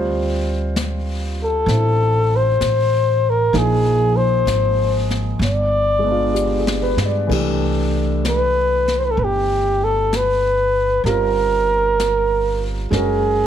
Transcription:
Already playing: D2 G3 C4 F4 C5
0.76 brush sweep, snare, hi-hat pedal
1.44 A4
1.66 A1 C4 E4, brush sweep, snare
2.36 C5
2.60 A1, brush sweep, snare, hi-hat pedal
3.30 A#4
3.53 A#1 F3 A#3 D#4 G#4, brush sweep, snare
3.58 G#4
4.16 C5
4.46 G#1, brush sweep, snare, hi-hat pedal
5.10 snare
5.39 G1, brush sweep, snare
5.45 D5
5.99 G#3
6.04 B3 D4
6.11 F4
6.34 G4, hi-hat pedal
6.59 G#4
6.67 snare
6.82 B4
6.96 G2, snare
7.05 D5
7.27 C2 E3 A3 D4, brush sweep, kick, crash
7.32 G4
8.25 B4, brush sweep, snare, hi-hat pedal
8.88 snare
8.98 C5
9.05 B4
9.11 A4
9.17 G1 B4, brush sweep
9.24 G4
9.84 A4
10.13 B4, brush sweep, snare, hi-hat pedal
11.04 G1 G3 C4 A#4, brush sweep, snare
11.08 F4 A#4
12.00 brush sweep, snare, hi-hat pedal
12.90 F#1 G#3 C#4 F#4 G#4, brush sweep, snare
12.95 A#4

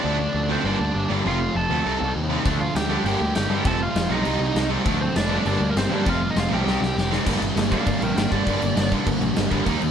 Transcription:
Already playing: D4 D5
0.03 D2 D3 F3 A3 D4
0.35 D2
0.49 D3 F3 A3 C4 D4 C5
0.63 G1 G2 D3 G3 A#3 D4 D5
0.80 D2
0.95 G1
1.09 G1 G2 D3 G3 A#3 D4
1.24 F1 F2 C3 F3 A3 C4 F4 F5
1.55 F1 A4 A5
1.70 D2 F2 C3 F3 A3 C4
1.85 C2 C3 G3 C4 D#4
2.01 C2
2.16 D#2
2.29 C3 G3 C4 D#4
2.44 D2 D3 F3 A3 D4, kick, crash
2.60 F4 F5
2.75 D2 G4 G5, snare, crash
2.90 D3 F3 A3 D4
3.04 G1 G2 D3 G3 A#3 D4 G4 G5, crash
3.21 D2
3.35 G1 G4 G5, snare, crash
3.49 G2 D3 G3 A#3 D4
3.64 F1 F2 C3 F3 A3 C4 A4 A5, kick, crash
3.82 F4 F5
3.96 F1, snare, crash
4.09 B1 F2 C3 F3 A3 C4 D#4 D#5
4.24 C2 C3 G3 C4 D#4, crash
4.39 C2
4.55 C2, snare, crash
4.69 C3 G3 C4 D#4
4.85 D2 D3 F3 A3 D4, kick, crash
5.01 C4 C5
5.16 F1 D4 D5, snare, crash
5.29 D3 F3 A3 D4
5.44 G1 G2 D3 G3 A#3 D4 D5, crash
5.61 D2
5.69 A#3 A#4
5.76 G1 C4 C5, snare, crash
5.90 G2 D3 G3 A#3 D4
5.94 D5
6.04 F1 F2 C3 F3 A3 C4 F4, kick, crash
6.09 F5
6.30 D#4 D#5
6.36 F1 F4 F5, snare, crash
6.49 B1 F2 C3 F3 A3 C4 G4
6.54 G5
6.64 C2 C3 G3 C4 D#4, snare
6.81 C2, snare
6.96 F1, snare
7.11 C3 G3 C4 D#4, snare
7.25 G1 G2 D3 G3 A#3 D4 G4, kick, crash
7.40 G1 G2 D3 G3 A#3, crash
7.55 G1 G2 D3 G3 A#3, snare, crash
7.70 G2 D3 G3 A#3 D4 D5 F5, kick, crash
7.85 G1 G2 D3 G3 A#3 D5 F5, kick, crash
8.01 A#1 G2 D3 G3 A#3 A#4 G5, crash
8.15 G1 G2 D3 G3 A#3 A#4 G5, snare, crash
8.30 G1 G2 D3 G3 A#3 D4 D5, kick, crash
8.46 G1 G2 D3 G3 A#3 D4 G4, kick, crash
8.61 G1 G2 D3 G3 A#3, crash
8.76 G1 G2 D3 G3 A#3, snare, crash
8.92 G2 D3 G3 A#3 D4, kick, crash
9.06 G1 G2 D3 G3 A#3, kick, crash
9.21 A#1 G2 D3 G3 A#3, crash
9.36 G1 G2 D3 G3 A#3, snare, crash
9.50 G1 G2 D3 G3 A#3 D4, kick, crash
9.66 D#2 D#3 A#3 D#4 G4, kick, crash
9.80 D#2 D#3 A#3, crash

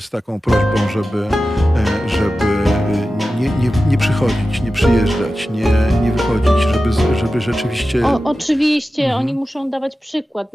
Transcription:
0.47 G#1 G#2 F#3 C4 F4 A#4 C5 F5, kick, closed hi-hat
0.53 C5
0.75 cross-stick, closed hi-hat
1.03 closed hi-hat
1.29 D#2 F#3 C4 F4 G#4, kick, closed hi-hat
1.56 D#2 D#3, kick, closed hi-hat
1.85 A#4, cross-stick, closed hi-hat
2.11 D#2 F#3 C4 F4 A#4, closed hi-hat
2.38 G#4, kick, closed hi-hat
2.62 G#1 G#2 F3 C4 D#4 G#4 C5 D#5, kick, cross-stick, closed hi-hat
2.68 F5
2.93 closed hi-hat
3.19 cross-stick, closed hi-hat
3.46 G#1 F3 C4 D#4, kick, closed hi-hat
3.73 G#1 G#2, kick, closed hi-hat
4.00 F3 C4 D#4, closed hi-hat
4.28 G#1, cross-stick, closed hi-hat
4.55 kick, closed hi-hat
4.79 F#1 F#3 A#3 F4 G#4 A#4, kick, closed hi-hat
4.83 A#4 C#5 F5
5.09 cross-stick, closed hi-hat
5.36 closed hi-hat
5.62 C#2 G#3 D4 F#4 G#4, kick, closed hi-hat
5.86 A#2 F#4 G#4 D5
5.90 A#1 F5, kick, closed hi-hat
6.17 A#4, cross-stick, closed hi-hat
6.43 D2 G#3 D4 F#4 D5, closed hi-hat
6.71 D#5, kick, closed hi-hat
6.95 D#2 D#3 G#3 C#4 F#4 G#4 C#5 F5, kick, cross-stick, closed hi-hat
7.25 closed hi-hat
7.50 F2 A3 D#4 F#4 C5 D#5, cross-stick, closed hi-hat
7.79 C2 C#4 G#4 C5, kick, closed hi-hat
8.03 A#1 A#3 F4 G#4 C5, kick, closed hi-hat
8.33 C#4 G#4 C5, closed hi-hat
8.60 F2, cross-stick, closed hi-hat
8.87 kick, closed hi-hat

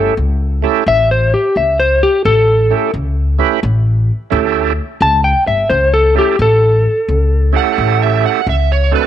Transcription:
Already playing: A3 C#4 E4 G4 A4
0.17 C#2
0.62 A3 C#4 E4 G4 A4
0.86 A1 E5
1.11 C5
1.34 G4
1.56 C#2 E5
1.80 C5
2.03 G4
2.25 A1 A4
2.70 A3 C#4 E4 G4 A4
2.94 C#2
3.39 A3 C#4 E4 G4 B4
3.63 A1
4.30 D2 A3 C#4 E4 G4 A4
5.01 C#2 A5
5.24 G5
5.47 G1 E5
5.70 C#2 C5
5.94 A4
6.15 A3 C#4 E4 G4 A4
6.39 A1 A4
7.08 C#2
7.53 A3 C#4 E4 G4 A4 F#5
7.78 A1
8.02 E5
8.26 F#5
8.47 C#2 E5
8.72 C#5
8.92 A3 C4 D4 F#4 A4 B4

